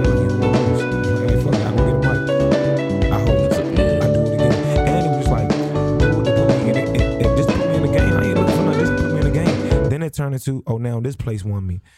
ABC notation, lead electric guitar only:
X:1
M:4/4
L:1/16
Q:1/4=121
K:Glyd
V:1 name="Lead electric guitar"
B3 A3 B8 z2 | B2 c2 d2 e2 e2 c2 d2 d2- | d3 d3 f8 z2 | B2 c4 e2 e2 c2 c4 |
B3 A3 B8 z2 |]